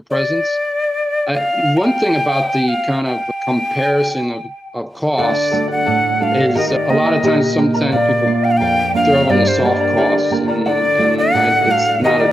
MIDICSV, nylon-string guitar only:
0, 0, Header, 1, 2, 480
1, 0, Start_track
1, 0, Tempo, 685714
1, 748, Time_signature, 2, 2, 24, 8
1, 8621, End_track
2, 0, Start_track
2, 0, Title_t, "Nylon-string guitar"
2, 0, Program_c, 0, 24
2, 3634, Note_on_c, 0, 50, 55
2, 3870, Note_on_c, 0, 57, 42
2, 3873, Note_on_c, 0, 62, 42
2, 3874, Note_on_c, 0, 66, 50
2, 4098, Note_off_c, 0, 50, 0
2, 4110, Note_on_c, 0, 45, 62
2, 4255, Note_off_c, 0, 57, 0
2, 4255, Note_off_c, 0, 62, 0
2, 4257, Note_off_c, 0, 66, 0
2, 4346, Note_on_c, 0, 57, 39
2, 4349, Note_on_c, 0, 62, 37
2, 4353, Note_on_c, 0, 66, 46
2, 4540, Note_off_c, 0, 57, 0
2, 4543, Note_off_c, 0, 62, 0
2, 4543, Note_off_c, 0, 66, 0
2, 4576, Note_off_c, 0, 45, 0
2, 4590, Note_on_c, 0, 51, 52
2, 4827, Note_on_c, 0, 58, 46
2, 4830, Note_on_c, 0, 63, 36
2, 4832, Note_on_c, 0, 67, 48
2, 5056, Note_off_c, 0, 51, 0
2, 5058, Note_on_c, 0, 46, 60
2, 5213, Note_off_c, 0, 58, 0
2, 5213, Note_off_c, 0, 63, 0
2, 5215, Note_off_c, 0, 67, 0
2, 5300, Note_on_c, 0, 58, 43
2, 5306, Note_on_c, 0, 63, 39
2, 5310, Note_on_c, 0, 67, 50
2, 5497, Note_off_c, 0, 58, 0
2, 5499, Note_off_c, 0, 63, 0
2, 5502, Note_off_c, 0, 67, 0
2, 5529, Note_off_c, 0, 46, 0
2, 5544, Note_on_c, 0, 46, 59
2, 5781, Note_on_c, 0, 58, 47
2, 5784, Note_on_c, 0, 62, 40
2, 5787, Note_on_c, 0, 65, 51
2, 6012, Note_off_c, 0, 46, 0
2, 6024, Note_on_c, 0, 41, 61
2, 6169, Note_off_c, 0, 58, 0
2, 6169, Note_off_c, 0, 62, 0
2, 6169, Note_off_c, 0, 65, 0
2, 6258, Note_on_c, 0, 58, 46
2, 6266, Note_on_c, 0, 62, 41
2, 6268, Note_on_c, 0, 65, 45
2, 6454, Note_off_c, 0, 58, 0
2, 6459, Note_off_c, 0, 62, 0
2, 6460, Note_off_c, 0, 65, 0
2, 6492, Note_off_c, 0, 41, 0
2, 6499, Note_on_c, 0, 43, 57
2, 6739, Note_on_c, 0, 58, 40
2, 6741, Note_on_c, 0, 62, 38
2, 6742, Note_on_c, 0, 67, 47
2, 6968, Note_off_c, 0, 43, 0
2, 6978, Note_on_c, 0, 50, 53
2, 7126, Note_off_c, 0, 58, 0
2, 7126, Note_off_c, 0, 62, 0
2, 7128, Note_off_c, 0, 67, 0
2, 7215, Note_on_c, 0, 58, 41
2, 7220, Note_on_c, 0, 62, 38
2, 7222, Note_on_c, 0, 67, 43
2, 7411, Note_off_c, 0, 58, 0
2, 7415, Note_off_c, 0, 62, 0
2, 7415, Note_off_c, 0, 67, 0
2, 7447, Note_off_c, 0, 50, 0
2, 7460, Note_on_c, 0, 50, 51
2, 7692, Note_on_c, 0, 57, 46
2, 7696, Note_on_c, 0, 62, 39
2, 7701, Note_on_c, 0, 66, 49
2, 7927, Note_off_c, 0, 50, 0
2, 7937, Note_on_c, 0, 45, 58
2, 8080, Note_off_c, 0, 57, 0
2, 8083, Note_off_c, 0, 62, 0
2, 8085, Note_off_c, 0, 66, 0
2, 8170, Note_on_c, 0, 57, 39
2, 8173, Note_on_c, 0, 62, 39
2, 8177, Note_on_c, 0, 66, 50
2, 8367, Note_off_c, 0, 57, 0
2, 8369, Note_off_c, 0, 62, 0
2, 8371, Note_off_c, 0, 66, 0
2, 8404, Note_off_c, 0, 45, 0
2, 8410, Note_on_c, 0, 51, 54
2, 8621, Note_off_c, 0, 51, 0
2, 8621, End_track
0, 0, End_of_file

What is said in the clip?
presence. I, one thing about the kind of comparison of, of cost is a lot of times, sometimes people throw in the soft costs and and it's not a